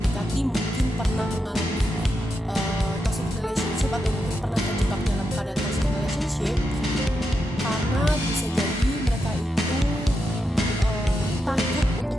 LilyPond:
<<
  \new Staff \with { instrumentName = "Picked electric bass" } { \clef bass \time 4/4 \key e \minor \tempo 4 = 120 a,,4 a,,4. fis,,16 r16 e,8 a,,8 | a,,4 a,,4. fis,,16 r16 e,8 fis,,8 | g,,4 g,,4. e,,16 r16 d,8 d,8 | d,4 d,4 e,8 e,,8 fis,,8 gis,,8 |
\key c \major a,,8. e,8 r4 g,,16 e,4 a,,16 r16 | a,,8. e,8 r4 g,,16 e,4 a,,16 r16 | }
  \new DrumStaff \with { instrumentName = "Drums" } \drummode { \time 4/4 <hh bd>8 hh8 <hh sn>8 <hh bd>8 <hh bd>8 hh8 <hh sn>8 <hh bd sn>8 | <hh bd>8 hh8 <hh sn>8 <hh bd>8 <hh bd>8 hh8 <hh sn>8 <hh bd>8 | <hh bd>8 hh8 <hh sn>8 <hh bd>8 <hh bd>8 hh8 <hh sn>8 <hh bd sn>8 | sn16 sn8 sn16 bd8 sn16 sn16 bd16 sn16 bd8 sn16 sn16 tomfh16 tomfh16 |
<cymc bd>4 <hho sn>8 bd8 <hho bd>4 <hho sn>16 sn16 bd8 | <hho bd>4 <hho sn>8 bd8 <hho bd>4 <hho sn>16 sn16 bd8 | }
>>